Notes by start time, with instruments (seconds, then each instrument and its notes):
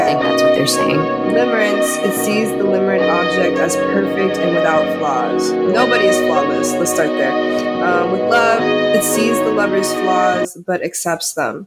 Already playing: string section E3 G#3 D#4 F#4, vibraphone D#5 E5 F#5
0.07 fingered electric bass C2, vibraphone B4 D#5
0.16 vibraphone C#4 D#4
0.20 fingered electric bass B1, string section D#3 A#3 B3, vibraphone F#4, violin section D#5
0.24 vibraphone A#4
0.74 violin section C#5
0.90 violin section C#5
1.25 violin section D#5
2.16 fingered electric bass A#1
2.30 fingered electric bass C#2, vibraphone F#4 A#4
2.65 fingered electric bass G1, vibraphone B4 D#5
2.86 vibraphone B4
2.95 vibraphone F#3 C#4, violin section D#5
3.00 fingered electric bass F#1, string section D#3 A#3 C#4 F#4, vibraphone D#4 G#4
3.04 vibraphone A#4
3.56 violin section C#5
3.68 violin section C#5
4.05 violin section D#5
4.75 fingered electric bass G#1
5.30 vibraphone D#4 F#4
5.45 vibraphone F#4 A#4
5.65 fingered electric bass A1, vibraphone A#4 C#5
5.73 vibraphone B3 D#4
5.79 fingered electric bass G#1, string section G#3 B3, vibraphone F#4 A#4, violin section D#5
6.35 violin section C#5
6.50 violin section C#5
6.85 violin section D#5
7.74 fingered electric bass F#1
7.89 fingered electric bass A#1, vibraphone G#4 B4
8.11 vibraphone B4 D#5
8.24 fingered electric bass A1
8.44 vibraphone G#4
8.53 string section E3 D#4, vibraphone B3 D#4
8.58 fingered electric bass G#1, vibraphone F#4 G#4, violin section D#5
9.15 violin section C#5
9.27 violin section C#5
9.61 violin section D#5
10.33 fingered electric bass A#1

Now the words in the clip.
I think that's what they're saying. Limerence, it sees the limerent object as perfect and without flaws. Nobody is flawless. Let's start there. Um, with love, it sees the lover's flaws but accepts them.